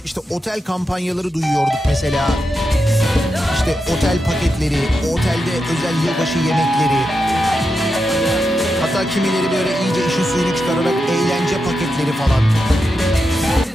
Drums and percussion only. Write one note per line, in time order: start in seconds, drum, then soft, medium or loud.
0.11 closed hi-hat soft
0.54 closed hi-hat soft
0.98 closed hi-hat medium
1.41 closed hi-hat soft
1.84 kick medium
1.84 snare soft
1.84 ride medium
2.13 snare soft
2.13 ride medium
2.28 kick medium
2.28 snare loud
2.28 ride medium
2.56 snare soft
2.56 ride medium
2.72 kick medium
2.72 ride medium
3.01 snare soft
3.01 ride medium
3.15 kick medium
3.15 snare medium
3.15 ride medium
3.44 snare soft
3.44 ride medium
3.59 kick medium
3.59 ride medium
3.89 snare soft
3.89 ride medium
4.02 kick medium
4.02 snare loud
4.02 ride medium
4.31 snare soft
4.31 ride medium
4.46 kick medium
4.46 snare soft
4.46 ride medium
4.75 snare soft
4.75 ride medium
4.89 kick medium
4.89 snare soft
5.03 mid tom soft
5.18 floor tom medium
12.27 kick medium
12.27 snare soft
12.27 closed hi-hat medium
12.55 snare soft
12.55 closed hi-hat medium
12.70 kick medium
12.70 snare loud
12.70 closed hi-hat medium
12.98 snare soft
12.98 closed hi-hat medium
13.13 kick medium
13.13 snare soft
13.13 closed hi-hat medium
13.42 snare soft
13.42 closed hi-hat medium
13.56 kick medium
13.56 snare loud
13.56 closed hi-hat medium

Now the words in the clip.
işte otel kampanyaları duyuyorduk mesela. İşte otel paketleri, otelde özel yılbaşı yemekleri. Hatta kimileri böyle iyice işin suyunu çıkararak eğlence paketleri falan.